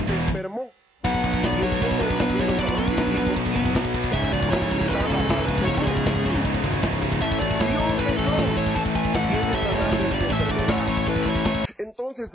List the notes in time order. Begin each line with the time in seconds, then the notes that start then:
Already playing: G#3 E4 C#5
0.09 E1 E2 B2 E3, kick, ride
0.28 kick, crash
1.04 B1 B2 F#3 B3 D4 B4 F#5, kick, crash
1.14 kick
1.24 B1 B2 F#3 B3, kick, ride
1.33 kick
1.43 B1 B2 F#3 B3 F#4 D5, kick, snare, ride
1.53 kick
1.62 B2 F#3 B3 F#4 C#5, kick, ride
1.72 kick
1.82 B1 B2 F#3 B3, kick, ride
1.91 kick
2.00 B1 B2 F#3 B3 D4 B4, kick, ride
2.10 kick
2.19 B1 B2 F#3 B3, kick, snare, ride
2.30 kick
2.39 B1 B2 F#3 B3 E4 C#5, kick, ride
2.49 kick
2.58 B1 B2 F#3 B3 F#4 D5, kick, ride
2.68 kick
2.78 B2 F#3 B3 D4 B4, kick, ride
2.88 kick
2.97 B1 B2 F#3 B3, kick, snare, ride
3.07 kick
3.17 B1 B2 F#3 B3, kick, ride
3.27 kick
3.36 B1 B2 F#3 B3, kick, ride
3.46 kick
3.56 F#1 B2 F#3 B3, kick, ride
3.65 kick
3.75 B1 B2 F#3 B3, kick, snare, ride
3.85 kick
3.94 B2 F#3 B3, kick, ride
4.04 kick
4.12 C#1 C#2 G#2 C#3 E3 E4 G#4 C#5 E5, kick, crash
4.23 kick
4.32 C#1 C#2 G#2 C#3 F#4 D5, kick, ride
4.42 kick
4.51 C#1 C#2 G#2 C#3 E4 C#5, kick, snare, ride
4.62 kick
4.71 C#2 G#2 C#3, kick, ride
4.81 kick
4.88 C#1 C#2 G#2 C#3 E4 B4, kick, ride
5.01 kick
5.07 C#1 C#2 G#2 C#3 C#4 A4, kick
5.11 ride
5.20 kick
5.29 C#1 C#2 G#2 C#3, kick, snare, ride
5.39 kick
5.45 C#1 C#2 G#2 C#3 D4 B4, kick, ride
5.58 kick
5.64 C#1 C#2 G#2 C#3 E4 C#5, kick
5.68 ride
5.77 kick
5.82 C#2 C#4 G#4
5.86 G#2 C#3, kick, ride
5.97 kick
6.06 C#1 C#2 G#2 C#3, kick, snare, ride
6.16 kick
6.25 C#1 C#2 G#2 C#3, kick, ride
6.35 kick
6.44 C#1 C#2 G#2 C#3, kick, ride
6.54 kick
6.63 G#1 C#2 G#2 C#3, kick, ride
6.74 kick
6.83 C#1 C#2 G#2 C#3, kick, snare, ride
6.93 kick
7.02 C#2 G#2 C#3, kick, ride
7.12 kick
7.21 A1 A2 E3 A3 A4 E5, kick, crash
7.31 kick
7.40 A1 A2 E3 A3 F#4 D5, kick, ride
7.51 kick
7.60 A1 A2 E3 A3 E4 C#5, kick, snare, ride
7.70 kick
7.79 A2 E3 A3, kick, ride
7.89 kick
7.99 A1 A2 E3 A3 E4 B4, kick, ride
8.09 kick
8.16 A1 A2 E3 A3 C#4 A4, kick, ride
8.28 kick
8.37 A1 A2 E3 A3, kick, snare, ride
8.47 kick
8.55 A1 A2 E3 A3 E4 C#5, kick, ride
8.66 kick
8.75 A1 A2 E3 A3 C#5 A5, kick, ride
8.86 kick
8.95 A2 E3 A3 B4 G#5, kick, ride
9.05 kick
9.14 A1 A2 E3 A3 A4 F#5, kick, snare, ride
9.24 kick
9.34 A1 A2 E3 A3, kick, ride
9.43 kick
9.53 A1 A2 E3 A3 A4 E5, kick, ride
9.62 kick
9.72 E1 A2 E3 A3 E4 C#5, kick, ride
9.82 kick
9.91 F#1 A2 E3 A3, kick, snare, ride
10.01 kick
10.11 G1 G2 D3 G3 D4 G4 D5, kick, ride
10.21 kick
10.30 A1 A2 E3 A3 E4 A4 C#5 E5, kick, crash
10.40 kick
10.49 A1 A2 E3 A3 F#4 D5, kick, ride
10.59 kick
10.68 A1 A2 E3 A3 E4 C#5, kick, snare, ride
10.78 kick
10.88 A2 E3 A3, kick, ride
10.97 kick
11.06 A1 A2 E3 A3 E4 B4, kick, ride
11.16 kick
11.25 A1 A2 E3 A3 E4 C#5, kick, ride
11.35 kick
11.45 A1 A2 E3 A3, kick, snare, ride
11.55 kick